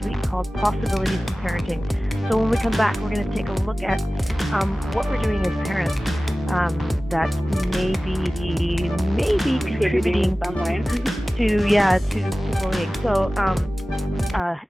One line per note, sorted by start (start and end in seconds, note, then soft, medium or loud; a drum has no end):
0.00 0.12 G1 loud
0.00 11.86 D3 medium
0.00 5.20 G3 medium
0.00 5.20 A#3 medium
0.00 1.87 G4 medium
0.00 closed hi-hat medium
0.13 0.22 G1 loud
0.24 0.32 G1 loud
0.24 kick loud
0.24 closed hi-hat medium
0.44 closed hi-hat medium
0.55 0.95 G1 loud
0.55 0.61 G4 medium
0.55 0.61 D5 medium
0.55 0.61 G5 loud
0.65 closed hi-hat medium
0.86 0.92 G4 medium
0.86 0.92 D5 medium
0.86 0.92 G5 medium
0.86 kick loud
0.86 closed hi-hat medium
0.90 closed hi-hat medium
0.93 1.26 A#1 loud
0.93 finger snap medium
0.93 closed hi-hat medium
1.07 snare loud
1.07 clap loud
1.07 closed hi-hat medium
1.28 1.57 G1 loud
1.28 finger snap medium
1.28 kick loud
1.28 closed hi-hat medium
1.49 closed hi-hat medium
1.59 1.78 G1 loud
1.59 finger snap medium
1.59 kick medium
1.69 closed hi-hat medium
1.80 1.89 G1 loud
1.90 1.99 G1 loud
1.90 5.20 F4 medium
1.90 kick loud
1.90 closed hi-hat medium
2.01 2.09 G1 loud
2.11 2.30 G2 loud
2.11 finger snap medium
2.11 closed hi-hat medium
2.22 2.28 G4 medium
2.22 2.28 D5 medium
2.22 2.28 G5 medium
2.32 2.72 G1 loud
2.32 closed hi-hat medium
2.53 2.59 G4 medium
2.53 2.59 D5 medium
2.53 2.59 G5 loud
2.53 kick loud
2.53 closed hi-hat soft
2.56 closed hi-hat medium
2.60 finger snap soft
2.60 closed hi-hat medium
2.74 2.93 G2 loud
2.74 snare loud
2.74 clap medium
2.74 closed hi-hat medium
2.94 3.24 G1 loud
2.94 finger snap medium
2.94 closed hi-hat medium
3.15 closed hi-hat medium
3.26 3.45 G1 loud
3.36 closed hi-hat medium
3.47 3.55 G1 loud
3.57 3.66 G1 loud
3.57 kick loud
3.57 closed hi-hat medium
3.78 closed hi-hat medium
3.88 4.28 G1 medium
3.88 3.94 G4 medium
3.88 3.94 D5 medium
3.88 3.94 G5 loud
3.99 closed hi-hat medium
4.19 kick loud
4.19 closed hi-hat soft
4.23 closed hi-hat medium
4.26 4.91 D2 loud
4.26 finger snap medium
4.26 closed hi-hat medium
4.40 snare loud
4.40 clap medium
4.40 closed hi-hat medium
4.61 finger snap medium
4.61 kick loud
4.61 closed hi-hat medium
4.82 closed hi-hat medium
4.92 5.22 G1 medium
4.92 5.01 G4 medium
4.92 5.01 D5 medium
4.92 5.01 G5 medium
4.92 finger snap medium
4.92 kick medium
5.03 5.52 D4 medium
5.03 5.52 A4 medium
5.03 5.52 D5 medium
5.03 closed hi-hat medium
5.03 zap medium
5.24 5.32 D2 loud
5.24 11.86 E3 medium
5.24 8.54 A3 medium
5.24 11.86 E4 medium
5.24 kick loud
5.24 closed hi-hat medium
5.34 5.43 D2 loud
5.44 5.64 D2 medium
5.44 finger snap medium
5.44 closed hi-hat medium
5.55 5.61 D4 medium
5.55 5.61 A4 medium
5.55 5.61 D5 medium
5.65 6.05 D2 loud
5.65 closed hi-hat medium
5.86 5.92 D4 medium
5.86 5.92 A4 medium
5.86 5.92 D5 loud
5.86 kick loud
5.86 closed hi-hat soft
5.90 closed hi-hat medium
5.93 finger snap medium
5.93 closed hi-hat medium
6.07 6.26 D2 loud
6.07 snare loud
6.07 clap medium
6.07 closed hi-hat medium
6.28 6.57 D2 loud
6.28 finger snap medium
6.28 closed hi-hat medium
6.49 closed hi-hat medium
6.59 6.78 D2 loud
6.69 closed hi-hat medium
6.80 6.89 D2 loud
6.90 6.99 D2 loud
6.90 kick loud
6.90 closed hi-hat medium
7.11 closed hi-hat medium
7.22 7.62 D2 medium
7.22 7.28 D4 medium
7.22 7.28 A4 medium
7.22 7.28 D5 loud
7.32 closed hi-hat medium
7.53 7.59 D4 medium
7.53 7.59 A4 medium
7.53 7.59 D5 medium
7.53 kick loud
7.53 closed hi-hat soft
7.56 closed hi-hat medium
7.60 7.93 E1 medium
7.60 finger snap medium
7.60 closed hi-hat medium
7.74 snare loud
7.74 clap medium
7.74 closed hi-hat medium
7.94 8.24 D2 loud
7.94 finger snap medium
7.94 kick loud
7.94 closed hi-hat medium
8.15 closed hi-hat medium
8.26 8.45 D2 loud
8.26 finger snap medium
8.26 kick medium
8.36 closed hi-hat medium
8.47 8.55 D2 loud
8.57 8.66 D2 loud
8.57 14.40 G3 medium
8.57 kick loud
8.57 closed hi-hat medium
8.67 8.76 D2 loud
8.78 8.97 D2 loud
8.78 finger snap medium
8.78 closed hi-hat medium
8.88 8.94 D4 medium
8.88 8.94 A4 medium
8.88 8.94 D5 medium
8.99 9.39 D2 loud
8.99 closed hi-hat medium
9.19 kick loud
9.19 closed hi-hat medium
9.23 closed hi-hat medium
9.26 finger snap medium
9.26 closed hi-hat medium
9.40 9.59 D2 loud
9.40 snare loud
9.40 clap medium
9.40 closed hi-hat medium
9.61 9.91 D2 loud
9.61 finger snap medium
9.61 closed hi-hat medium
9.82 closed hi-hat medium
9.92 10.12 D2 loud
10.03 closed hi-hat medium
10.13 10.22 D2 loud
10.24 10.32 D2 loud
10.24 kick loud
10.24 closed hi-hat medium
10.44 finger snap medium
10.44 closed hi-hat medium
10.55 10.95 D2 loud
10.55 10.61 D4 medium
10.55 10.61 A4 medium
10.55 10.61 D5 loud
10.65 closed hi-hat medium
10.86 10.92 D4 medium
10.86 10.92 A4 medium
10.86 10.92 D5 medium
10.86 kick loud
10.86 closed hi-hat medium
10.90 closed hi-hat medium
10.93 finger snap medium
10.93 closed hi-hat medium
11.07 snare loud
11.07 clap medium
11.07 closed hi-hat medium
11.17 11.78 A1 loud
11.28 finger snap medium
11.28 kick loud
11.28 closed hi-hat medium
11.49 closed hi-hat medium
11.59 11.68 D4 medium
11.59 11.68 A4 medium
11.59 11.68 D5 medium
11.59 kick medium
11.59 snare medium
11.69 snare medium
11.69 closed hi-hat medium
11.80 11.89 D2 loud
11.80 snare medium
11.80 closed hi-hat soft
11.90 11.99 G1 loud
11.90 14.40 D3 medium
11.90 14.40 A#3 medium
11.90 14.40 G4 medium
11.90 kick loud
11.90 closed hi-hat medium
11.90 crash medium
12.01 12.09 G1 loud
12.11 12.30 G2 loud
12.11 finger snap medium
12.11 closed hi-hat medium
12.22 12.28 G4 medium
12.22 12.28 D5 medium
12.22 12.28 G5 medium
12.32 12.72 G1 loud
12.32 closed hi-hat medium
12.53 12.59 G4 loud
12.53 12.59 D5 medium
12.53 12.59 G5 loud
12.53 kick loud
12.53 closed hi-hat medium
12.56 closed hi-hat medium
12.60 finger snap soft
12.60 closed hi-hat medium
12.74 12.93 G2 loud
12.74 snare loud
12.74 clap loud
12.74 closed hi-hat medium
12.94 13.24 G1 loud
12.94 finger snap medium
12.94 closed hi-hat medium
13.15 closed hi-hat medium
13.26 13.45 G1 loud
13.36 closed hi-hat medium
13.47 13.55 G1 loud
13.57 13.66 G1 loud
13.57 kick loud
13.57 closed hi-hat medium
13.78 closed hi-hat medium
13.88 14.28 G1 loud
13.88 13.94 G4 medium
13.88 13.94 D5 medium
13.88 13.94 G5 loud
13.99 closed hi-hat medium
14.19 14.26 G4 medium
14.19 14.26 D5 medium
14.19 14.26 G5 medium
14.19 kick loud
14.19 closed hi-hat soft
14.23 closed hi-hat medium
14.26 14.40 A#1 loud
14.26 finger snap soft
14.26 closed hi-hat medium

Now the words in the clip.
week called Possibilities in Parenting. So when we come back, we're going to take a look at um, what we're doing as parents um, that may be maybe contributing contributing in some way. to yeah to to bullying. So um, uh,